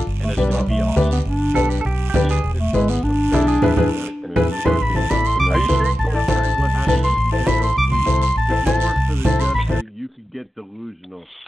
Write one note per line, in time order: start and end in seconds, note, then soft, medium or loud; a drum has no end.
0.06 0.31 G1 loud
0.06 high conga soft
0.06 long guiro medium
0.24 0.30 A3 medium
0.36 0.61 B1 medium
0.36 0.65 G3 medium
0.36 0.58 D4 medium
0.36 0.58 G4 medium
0.36 0.58 B4 medium
0.36 high conga medium
0.36 short guiro medium
0.51 short guiro medium
0.66 0.91 B1 loud
0.66 1.09 A3 medium
0.66 high conga soft
0.66 long guiro medium
0.96 1.20 D2 medium
0.96 1.17 D4 medium
0.96 1.17 G4 medium
0.96 1.17 B4 medium
0.96 high conga medium
0.96 short guiro medium
1.11 1.18 B3 medium
1.11 short guiro medium
1.25 1.49 G1 loud
1.25 1.81 D4 medium
1.25 high conga soft
1.25 long guiro medium
1.54 1.79 B1 medium
1.54 1.76 D4 medium
1.54 1.76 G4 medium
1.54 1.69 A4 loud
1.54 1.76 B4 medium
1.54 high conga medium
1.54 short guiro medium
1.69 1.79 G4 medium
1.69 short guiro medium
1.81 1.86 A4 medium
1.81 high conga soft
1.85 2.09 B1 medium
1.85 2.08 G4 medium
1.85 long guiro medium
2.10 2.15 G4 medium
2.14 2.38 D2 medium
2.14 2.35 D4 medium
2.14 2.36 G4 medium
2.14 2.30 G4 medium
2.14 2.36 B4 medium
2.14 high conga medium
2.14 low conga medium
2.14 short guiro medium
2.29 2.51 G#4 medium
2.29 short guiro medium
2.43 2.68 E1 loud
2.43 high conga soft
2.43 long guiro medium
2.58 2.76 A3 medium
2.73 2.97 G#1 medium
2.73 2.91 G#3 loud
2.73 2.95 E4 medium
2.73 2.95 G#4 medium
2.73 2.95 B4 medium
2.73 high conga medium
2.73 short guiro medium
2.88 3.05 B3 medium
2.88 short guiro medium
3.03 3.27 G#1 loud
3.03 4.51 D4 loud
3.03 high conga soft
3.03 long guiro medium
3.32 3.56 B1 loud
3.32 3.54 E4 medium
3.32 3.47 E4 medium
3.32 3.54 G#4 medium
3.32 3.54 D5 medium
3.32 high conga medium
3.32 short guiro medium
3.47 3.62 G#4 medium
3.47 short guiro medium
3.62 3.73 E2 medium
3.62 3.72 E4 loud
3.62 3.73 E4 loud
3.62 3.72 G#4 medium
3.62 3.73 G#4 medium
3.62 3.72 B4 medium
3.62 3.73 B4 medium
3.62 low conga loud
3.62 long guiro medium
3.77 3.88 E2 medium
3.77 3.87 E4 medium
3.77 3.87 G#4 medium
3.77 3.87 B4 medium
3.77 low conga loud
3.77 long guiro loud
4.36 4.48 E2 medium
4.36 4.46 E4 loud
4.36 4.46 E4 medium
4.36 4.46 G#4 medium
4.36 4.46 B4 loud
4.36 low conga loud
4.36 long guiro medium
4.51 4.67 A5 medium
4.65 4.77 E2 medium
4.65 4.75 E4 medium
4.65 4.76 E4 medium
4.65 4.75 G#4 medium
4.65 4.76 G#4 medium
4.65 4.75 B4 medium
4.65 4.76 B4 medium
4.65 4.84 C6 medium
4.65 low conga medium
4.81 5.04 A1 loud
4.81 4.95 B5 loud
4.81 high conga soft
4.81 long guiro medium
4.95 5.01 E4 medium
4.95 5.01 A4 medium
4.95 5.01 C5 medium
4.95 5.12 A5 medium
4.95 high conga medium
5.10 5.34 A1 medium
5.10 5.31 E4 medium
5.10 5.31 A4 medium
5.10 5.31 D5 medium
5.10 5.28 B5 loud
5.10 high conga medium
5.10 short guiro medium
5.25 5.39 C6 loud
5.25 short guiro medium
5.39 5.63 C2 loud
5.39 5.46 D6 loud
5.39 high conga soft
5.39 long guiro medium
5.54 5.82 C6 medium
5.54 high conga medium
5.68 5.93 C2 loud
5.68 5.85 E4 medium
5.68 5.85 A4 medium
5.68 5.85 B4 medium
5.68 high conga medium
5.68 short guiro medium
5.84 5.92 C6 medium
5.84 short guiro medium
5.99 6.23 A1 loud
5.99 6.06 A5 medium
5.99 high conga soft
5.99 long guiro medium
6.14 6.19 E4 medium
6.14 6.19 A4 medium
6.14 6.20 D5 medium
6.14 6.28 A5 medium
6.28 6.52 A1 medium
6.28 6.49 E4 medium
6.28 6.49 A4 medium
6.28 6.50 C5 medium
6.28 6.85 A5 loud
6.28 high conga medium
6.28 short guiro medium
6.43 short guiro medium
6.58 6.82 C2 loud
6.58 high conga soft
6.58 long guiro medium
6.87 7.11 C2 medium
6.87 7.04 E4 medium
6.87 7.04 A4 medium
6.87 7.04 B4 medium
6.87 6.95 A5 loud
6.87 high conga medium
6.87 low conga medium
6.87 short guiro medium
7.03 7.31 C6 loud
7.03 short guiro medium
7.17 7.41 A1 loud
7.17 high conga soft
7.17 long guiro medium
7.32 7.37 E4 medium
7.32 7.38 A4 medium
7.32 7.38 C5 medium
7.32 7.48 A5 medium
7.46 7.71 A1 medium
7.46 7.67 E4 medium
7.46 7.68 A4 medium
7.46 7.68 C5 medium
7.46 7.62 B5 medium
7.46 high conga loud
7.46 short guiro medium
7.62 7.76 C6 medium
7.62 short guiro medium
7.77 8.01 C2 loud
7.77 7.84 D6 loud
7.77 high conga soft
7.77 long guiro medium
7.92 8.19 C6 medium
7.92 high conga medium
8.06 8.30 C2 loud
8.06 8.22 E4 medium
8.06 8.22 A4 medium
8.06 8.22 C5 medium
8.06 high conga medium
8.06 short guiro medium
8.22 8.36 C6 medium
8.22 short guiro medium
8.36 8.60 A1 loud
8.36 8.64 A5 medium
8.36 high conga soft
8.36 long guiro medium
8.50 8.55 E4 medium
8.50 8.55 A4 medium
8.50 8.56 C5 medium
8.65 8.89 A1 loud
8.65 8.86 E4 medium
8.65 8.87 A4 medium
8.65 8.87 C5 medium
8.65 9.09 A5 medium
8.65 high conga medium
8.65 short guiro medium
8.80 short guiro medium
8.96 9.19 C2 loud
8.96 high conga soft
8.96 long guiro medium
9.25 9.49 C2 medium
9.25 9.40 E4 medium
9.25 9.40 A4 medium
9.25 9.41 C5 medium
9.25 9.42 A5 medium
9.25 high conga medium
9.25 low conga medium
9.25 short guiro medium
9.40 9.54 C6 medium
9.40 short guiro medium
9.54 9.78 A1 loud
9.54 9.61 B5 medium
9.54 high conga soft
9.54 long guiro medium
9.69 9.75 E4 medium
9.69 9.75 A4 medium
9.69 9.75 C5 medium
9.69 9.82 A5 medium
9.69 high conga medium